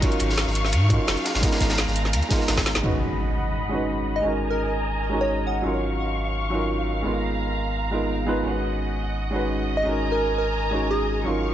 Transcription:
0.01 felt piano F#3 C#4 D#4 F4, string section F5 C#6, kick, closed hi-hat, ride
0.05 felt piano A#4
0.12 closed hi-hat
0.20 sub bass G#1, closed hi-hat, ride
0.30 snare
0.37 snare, closed hi-hat, ride
0.47 sub bass G#1, snare
0.55 closed hi-hat, ride
0.65 snare
0.72 sub bass G#2, closed hi-hat, ride
0.88 felt piano F#3 C#4 D#4 F4, kick, closed hi-hat, ride
0.93 felt piano A#4
1.08 sub bass F#1, snare, closed hi-hat, ride
1.17 closed hi-hat
1.25 snare, closed hi-hat, ride
1.35 sub bass G#1, snare, ride
1.41 felt piano G#3 B3 D#4 F4, string section A#5, kick, snare, closed hi-hat, ride
1.45 felt piano A#4
1.52 snare, closed hi-hat, ride
1.60 sub bass G#1, kick, snare, closed hi-hat, ride
1.70 snare, closed hi-hat, ride
1.78 snare, closed hi-hat, ride
1.87 sub bass G#1, snare
1.96 closed hi-hat
2.05 snare
2.13 sub bass D#2, closed hi-hat, ride
2.22 closed hi-hat
2.28 felt piano G#3 B3 D#4 F4, kick, snare, closed hi-hat, ride
2.33 felt piano A#4
2.41 snare
2.48 sub bass G#1, snare, closed hi-hat, ride
2.57 kick, snare, closed hi-hat, ride
2.66 snare, closed hi-hat
2.75 sub bass G#1, snare, ride
2.81 sub bass G#1, felt piano G#3 C#4 D#4 F#4, string section D#5 F#5 B5, impact
2.86 felt piano B4
3.69 felt piano G#3 C#4 D#4 F#4
3.74 felt piano B4
4.16 digital synth lead D#5
4.21 sub bass G#1, felt piano G#3 C#4 D#4 F#4, string section D#5 G#5 A#5
4.26 felt piano A#4
4.50 digital synth lead A#4
5.09 felt piano G#3 C#4 D#4 F#4
5.14 felt piano A#4
5.21 digital synth lead C#5
5.47 digital synth lead F#5
5.62 sub bass G#1, felt piano F#3 C#4 D#4 F4, string section F5 C#6
5.67 felt piano A#4
6.50 felt piano F#3 C#4 D#4 F4
6.54 felt piano A#4
7.02 sub bass G#1, felt piano G#3 B3 D#4 F4, string section A#5
7.07 felt piano A#4
7.91 felt piano G#3 B3 D#4 F4 A#4
8.26 felt piano G#3 B3 D#4 F4 B4
8.43 sub bass G#1, felt piano G#3 C#4 D#4 F#4, string section D#5 F#5
8.48 felt piano B4
9.30 felt piano G#3 C#4 D#4 F#4
9.35 felt piano B4
9.77 digital synth lead D#5
9.83 sub bass G#1, felt piano G#3 C#4 D#4 F#4, string section G#5 A#5
9.88 felt piano A#4
10.12 digital synth lead A#4
10.38 digital synth lead A#4
10.71 felt piano G#3 C#4 D#4 F#4
10.75 felt piano A#4
10.91 digital synth lead G#4
11.23 sub bass G#1, felt piano F#3 C#4 D#4 F4, string section F5 C#6
11.28 felt piano A#4

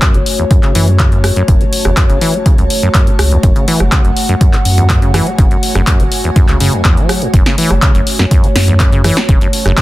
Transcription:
Already playing: analog synth pad A3 F#4 C#5, ambient pad F#4 C#5 G#5
0.02 acid bass F#2, kick, clap, closed hi-hat
0.14 sub bass F#1, acid bass F#3, closed hi-hat
0.26 open hi-hat
0.32 ambient pad A5
0.39 acid bass E2, closed hi-hat
0.51 acid bass F#2, kick, closed hi-hat
0.63 acid bass C#3, clap, closed hi-hat
0.75 sub bass F#2, acid bass E3, open hi-hat
0.88 acid bass A3, closed hi-hat
0.99 acid bass C#3, kick, clap, closed hi-hat
1.12 acid bass F#2, closed hi-hat
1.24 cross-stick, open hi-hat
1.36 acid bass F#2, closed hi-hat
1.48 sub bass F#1, acid bass F#2, kick, closed hi-hat
1.61 acid bass F#3, closed hi-hat
1.73 open hi-hat
1.85 sub bass F#1, acid bass E2, cross-stick, closed hi-hat
1.97 acid bass F#2, kick, clap, closed hi-hat
2.10 sub bass F#1, acid bass C#3, closed hi-hat
2.21 acid bass E3, open hi-hat
2.34 acid bass A3, closed hi-hat
2.46 acid bass C#3, kick, closed hi-hat
2.58 sub bass C#2, acid bass F#2, closed hi-hat
2.70 open hi-hat
2.83 acid bass F#2, closed hi-hat
2.94 acid bass F#2, kick, clap, closed hi-hat
3.07 acid bass F#3, closed hi-hat
3.19 sub bass C#2, cross-stick, open hi-hat
3.31 acid bass E2, closed hi-hat
3.43 sub bass F#1, acid bass F#2, analog synth pad F#5, kick, closed hi-hat
3.56 acid bass C#3, closed hi-hat
3.68 acid bass E3, open hi-hat
3.80 sub bass F#1, acid bass A3, cross-stick
3.92 acid bass C#3, kick, clap, closed hi-hat
4.05 sub bass F#1, acid bass F#2, closed hi-hat
4.17 open hi-hat
4.22 ambient pad G#5
4.29 acid bass F#2, closed hi-hat
4.41 acid bass F#2, kick, closed hi-hat
4.53 acid bass F#3, clap, closed hi-hat
4.65 sub bass F#2, open hi-hat
4.78 acid bass E2, closed hi-hat
4.90 acid bass F#2, kick, clap, closed hi-hat
5.02 acid bass C#3, closed hi-hat
5.14 acid bass E3, cross-stick, open hi-hat
5.27 acid bass A3, closed hi-hat
5.38 sub bass F#1, acid bass C#3, kick, closed hi-hat
5.51 acid bass F#2, closed hi-hat
5.63 open hi-hat
5.75 sub bass F#1, acid bass F#2, cross-stick, closed hi-hat
5.87 acid bass F#2, kick, clap, closed hi-hat
6.00 sub bass F#1, acid bass F#3, closed hi-hat
6.12 open hi-hat
6.24 acid bass E2, closed hi-hat
6.36 acid bass F#2, kick, closed hi-hat
6.48 sub bass C#2, acid bass C#3, clap, closed hi-hat
6.60 sub bass F#2, acid bass C#3, open hi-hat
6.73 acid bass E2, closed hi-hat
6.85 acid bass E2, kick, clap, closed hi-hat
6.97 acid bass F#3, closed hi-hat
7.09 cross-stick, open hi-hat
7.22 acid bass F#2, closed hi-hat
7.34 sub bass F#1, acid bass F#2, analog synth pad C#5, kick, closed hi-hat
7.46 acid bass C#3, snare, closed hi-hat
7.58 acid bass E3, open hi-hat
7.70 sub bass F#1, acid bass A3, cross-stick, closed hi-hat
7.82 acid bass C#3, kick, clap, closed hi-hat
7.95 sub bass F#1, acid bass F#2, closed hi-hat
8.07 open hi-hat
8.13 ambient pad A5
8.19 acid bass F#2, snare
8.31 acid bass F#2, kick, closed hi-hat
8.44 acid bass F#3, closed hi-hat
8.56 sub bass F#2, snare, open hi-hat
8.68 acid bass E2, closed hi-hat
8.80 acid bass F#2, kick, clap, closed hi-hat
8.92 acid bass C#3, closed hi-hat
9.04 acid bass E3, cross-stick, open hi-hat
9.17 acid bass A3, snare
9.29 sub bass F#1, acid bass C#3, kick, closed hi-hat
9.41 acid bass F#2, closed hi-hat
9.53 open hi-hat
9.66 sub bass F#1, acid bass F#2, cross-stick
9.77 acid bass F#2, kick, clap, closed hi-hat

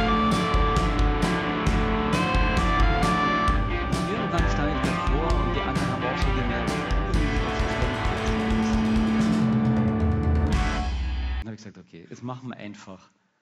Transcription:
Already playing: overdriven electric guitar D2 A2 D3, harmonica F5
0.08 transistor combo organ F#4 A4 D5, harmonica D5
0.31 overdriven electric guitar D2 A2, transistor combo organ F#4 A4 D5, harmonica D5, snare, tambourine, crash
0.35 overdriven electric guitar D3
0.53 overdriven electric guitar D2 A2 D3, transistor combo organ F#4 A4 D5, kick
0.75 overdriven electric guitar D2 A2 D3, transistor combo organ F#4 A4 D5, kick, snare, crash
0.96 transistor combo organ F#4 A4 D5, kick
1.18 overdriven electric guitar D2 A2, transistor combo organ F#4 A4 D5, tambourine
1.22 overdriven electric guitar D3, snare, crash
1.43 overdriven electric guitar D2 A2 D3, transistor combo organ F#4 A4 D5
1.66 overdriven electric guitar D2 A2 D3, transistor combo organ F#4 A4 D5, kick, snare, crash
1.90 transistor combo organ F#4 A4 D5
2.13 overdriven electric guitar D2 A2 D3, transistor combo organ F#4 A4 D5, harmonica C5, snare, tambourine, crash
2.34 overdriven electric guitar D2 A2 D3, transistor combo organ F#4 A4 D5, kick
2.57 overdriven electric guitar D2 A2 D3, transistor combo organ F#4 A4 D5, harmonica D5, kick, snare, crash
2.79 transistor combo organ F#4 A4 D5, harmonica F5, kick
3.02 overdriven electric guitar D2 A2 D3, transistor combo organ F#4 A4 E5, harmonica D5, snare, tambourine, crash
3.22 overdriven electric guitar D2, transistor combo organ F#4 A4 D5
3.26 overdriven electric guitar A2 D3
3.46 overdriven electric guitar G2, transistor combo organ D4 G4 D5, kick, crash
3.60 overdriven electric guitar G2
3.70 overdriven electric guitar F3, transistor combo organ D4 G4 D5
3.82 overdriven electric guitar G2
3.92 transistor combo organ D4 G4 D5, snare, tambourine, crash
4.16 overdriven electric guitar C3, transistor combo organ D4 G4 D5
4.26 overdriven electric guitar G2
4.37 overdriven electric guitar G2, transistor combo organ D4 G4 D5, kick, crash
4.64 transistor combo organ D4 G4 D5
4.74 overdriven electric guitar C3
4.83 overdriven electric guitar F3, transistor combo organ G4, snare, tambourine, crash
4.88 transistor combo organ D4 D5
5.07 transistor combo organ D4 G4, kick
5.12 transistor combo organ D5
5.30 transistor combo organ D4 G4 D5, kick, crash
5.54 overdriven electric guitar G3, transistor combo organ D4 G4 D5
5.65 overdriven electric guitar G2
5.75 overdriven electric guitar G2, transistor combo organ D4 G4 D5, snare, tambourine, crash
5.89 overdriven electric guitar G2
5.99 overdriven electric guitar D3, transistor combo organ D4 G4 D5
6.13 overdriven electric guitar F3
6.21 overdriven electric guitar G3, transistor combo organ D4 G4 D5, kick, crash
6.37 overdriven electric guitar G2
6.47 overdriven electric guitar F2, transistor combo organ D4 G4 D5
6.67 overdriven electric guitar D3, transistor combo organ D4 G4 D5, snare, tambourine, crash
6.81 overdriven electric guitar G2
6.89 transistor combo organ D4 G4 D5, kick
7.14 overdriven electric guitar D2 A2 D3 A3, transistor combo organ F#4 A4 D5, kick, crash, tambourine
7.18 overdriven electric guitar F#4
7.36 kick, crash
7.48 crash
7.60 kick, crash
7.71 crash
7.82 kick, crash
7.94 crash
8.05 kick, crash
8.17 crash
8.27 kick, crash
8.40 crash
8.51 kick, crash
8.62 crash
8.73 kick, crash
8.85 crash
8.96 kick, crash
9.07 crash
9.19 snare
9.31 snare
9.42 high tom
9.53 high tom
9.65 high tom
9.77 mid tom
9.88 mid tom
10.00 mid tom
10.12 mid tom
10.23 mid tom
10.35 floor tom
10.47 floor tom
10.51 overdriven electric guitar D2 A2 D3 A3, transistor combo organ F#4 A4 D5, kick, snare, crash
10.56 overdriven electric guitar F#4

